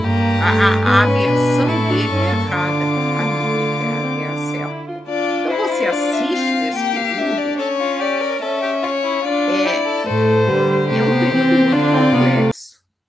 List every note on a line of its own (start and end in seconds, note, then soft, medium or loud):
0.04 0.88 G2 medium
0.04 0.44 A#3 medium
0.04 0.85 G4 medium
0.04 0.82 A#5 medium
0.45 0.85 A3 medium
0.86 1.26 G#2 medium
0.86 0.94 B3 medium
0.86 1.67 B4 medium
0.86 1.70 G#5 medium
1.06 1.29 C#4 medium
1.27 1.69 B2 medium
1.27 1.70 D4 medium
1.68 2.10 A2 medium
1.68 1.91 E4 medium
1.68 2.54 A4 medium
1.68 2.52 C#6 medium
1.90 2.10 D4 medium
2.10 2.52 G2 medium
2.10 2.33 C#4 medium
2.31 2.53 A#3 medium
2.52 4.62 D3 medium
2.52 2.98 D4 medium
2.52 4.66 F4 medium
2.52 4.62 D6 medium
2.96 3.17 C4 medium
3.18 3.26 A#3 medium
3.40 3.81 A3 medium
3.82 4.02 A#3 medium
4.03 4.11 C4 medium
4.25 4.66 D4 medium
4.67 4.87 E4 soft
4.88 4.96 F4 medium
5.08 5.52 D4 medium
5.08 5.52 F4 medium
5.08 5.48 D5 medium
5.50 5.73 E4 medium
5.50 5.94 E4 medium
5.50 5.93 C5 medium
5.71 6.77 F4 medium
5.92 6.33 D4 medium
5.92 6.12 D5 medium
6.13 6.21 E5 medium
6.33 6.75 C4 medium
6.33 6.74 F5 medium
6.75 7.17 A#3 medium
6.75 7.58 G4 medium
6.75 6.98 G5 medium
6.96 7.19 F5 medium
7.17 7.60 D4 medium
7.17 7.39 E5 medium
7.38 7.58 D5 medium
7.59 8.42 C#4 medium
7.59 7.67 A4 medium
7.59 8.02 C#5 medium
7.80 8.02 F4 medium
8.00 8.22 G4 medium
8.00 8.42 D5 medium
8.21 8.43 A#4 medium
8.42 9.23 C#4 medium
8.42 8.61 A4 medium
8.42 8.85 E5 medium
8.62 8.70 G4 medium
8.83 8.91 F4 medium
8.83 9.27 C#5 medium
9.03 9.23 E4 medium
9.24 9.67 D4 medium
9.24 9.64 F4 medium
9.24 10.06 D5 medium
9.65 10.07 E4 medium
9.65 9.73 G4 medium
9.85 10.08 A4 medium
10.06 10.50 A2 medium
10.06 10.48 A3 medium
10.06 10.50 A4 medium
10.06 10.88 C5 medium
10.48 10.92 D3 medium
10.48 10.89 G3 medium
10.48 10.69 B4 medium
10.70 11.74 C5 medium
10.89 11.33 C3 medium
10.89 11.13 A3 medium
10.89 11.74 G4 medium
11.11 11.31 B3 medium
11.31 11.73 E3 medium
11.31 11.74 C4 loud
11.72 12.14 D3 medium
11.72 11.95 D4 loud
11.72 12.52 F4 medium
11.72 12.52 D5 medium
11.93 12.13 C4 loud
12.14 12.52 C3 medium
12.14 12.22 B3 medium
12.35 12.52 A3 medium